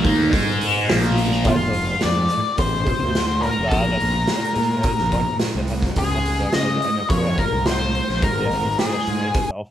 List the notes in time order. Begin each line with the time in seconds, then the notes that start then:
0.04 D#2 D#3 A#3 D#4, kick, open hi-hat
0.32 G#2 G#3 D#4 G#4, kick, open hi-hat
0.61 open hi-hat
0.89 A#1 A#2 F3 A#3, snare, open hi-hat
1.17 open hi-hat
1.44 F1 F4, kick, open hi-hat
1.73 open hi-hat
2.01 F2 D5, snare, open hi-hat
2.30 open hi-hat
2.58 A1 C5, kick, open hi-hat
2.87 kick, open hi-hat
3.02 D2
3.15 snare, open hi-hat
3.42 A#4, open hi-hat
3.58 F1
3.69 A#1 A#4, kick, open hi-hat
4.00 A#1, open hi-hat
4.27 snare, open hi-hat
4.55 A#2, open hi-hat
4.83 kick, open hi-hat
4.98 A#1, snare
5.12 kick, open hi-hat
5.40 snare, open hi-hat
5.55 C2
5.68 open hi-hat
5.82 kick, snare
5.96 C#2 G#4, kick, open hi-hat
6.25 open hi-hat
6.53 C#3 D#5, snare, open hi-hat
6.82 open hi-hat
7.09 F2 C#5, kick, open hi-hat
7.38 A#4, kick, open hi-hat
7.52 C2
7.66 C5, snare, open hi-hat
7.95 open hi-hat
8.09 A#1, snare
8.22 G#1 A#4, kick, open hi-hat
8.51 G#1, open hi-hat
8.79 G#4, snare, open hi-hat
9.07 G#2, open hi-hat
9.34 kick, open hi-hat